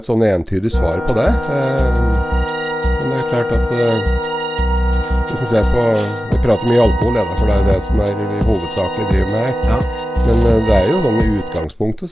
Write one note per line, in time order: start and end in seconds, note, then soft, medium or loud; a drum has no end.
0.73 0.84 B1 medium
0.73 11.64 D#3 medium
0.73 11.64 B3 medium
0.73 6.27 A#4 medium
0.73 11.64 A#5 medium
0.73 shaker soft
0.91 shaker soft
1.08 shaker medium
1.25 1.37 B1 medium
1.25 shaker soft
1.43 shaker soft
1.60 shaker soft
1.77 2.21 B1 medium
1.77 shaker medium
1.95 shaker soft
2.13 shaker soft
2.31 2.42 B1 medium
2.47 shaker medium
2.65 shaker soft
2.82 2.94 B1 medium
2.82 shaker soft
3.00 shaker soft
3.18 shaker medium
3.36 shaker soft
3.53 3.64 B1 medium
3.53 shaker soft
3.71 shaker soft
3.88 shaker medium
4.05 4.16 B1 medium
4.05 shaker soft
4.23 shaker soft
4.40 shaker soft
4.58 5.00 B1 medium
4.58 shaker medium
4.76 shaker soft
4.92 shaker soft
5.09 5.21 B1 medium
5.28 shaker medium
5.45 shaker soft
5.51 shaker soft
5.57 shaker soft
5.62 5.73 B1 medium
5.62 shaker soft
5.74 shaker soft
5.81 shaker soft
5.98 shaker medium
6.15 shaker soft
6.31 6.43 B1 medium
6.31 11.64 B4 medium
6.31 kick loud
6.31 shaker soft
6.50 shaker soft
6.67 shaker medium
6.84 6.95 B1 medium
6.84 shaker soft
7.02 kick medium
7.02 shaker soft
7.20 shaker soft
7.37 7.79 B1 medium
7.37 shaker medium
7.54 shaker soft
7.71 kick medium
7.71 shaker soft
7.88 8.00 B1 medium
8.06 shaker medium
8.24 shaker soft
8.30 shaker soft
8.36 shaker soft
8.41 8.52 B1 medium
8.41 kick medium
8.41 shaker soft
8.46 shaker soft
8.48 shaker soft
8.50 shaker soft
8.53 shaker soft
8.55 shaker soft
8.59 shaker soft
8.64 shaker soft
8.68 shaker soft
8.73 shaker soft
8.76 shaker medium
8.93 shaker soft
9.11 9.22 B1 medium
9.11 kick medium
9.11 shaker soft
9.28 shaker soft
9.62 9.74 B1 medium
9.62 shaker soft
9.80 kick medium
9.80 shaker soft
9.97 shaker soft
10.15 10.58 B1 medium
10.15 shaker soft
10.19 shaker soft
10.24 shaker soft
10.28 shaker soft
10.33 shaker medium
10.37 shaker medium
10.41 shaker medium
10.45 shaker medium
10.50 kick medium
10.50 shaker soft
10.68 10.79 B1 medium
10.84 shaker medium
11.03 shaker soft
11.20 11.31 F#1 medium
11.20 kick loud
11.20 shaker soft
11.38 shaker soft
11.55 shaker medium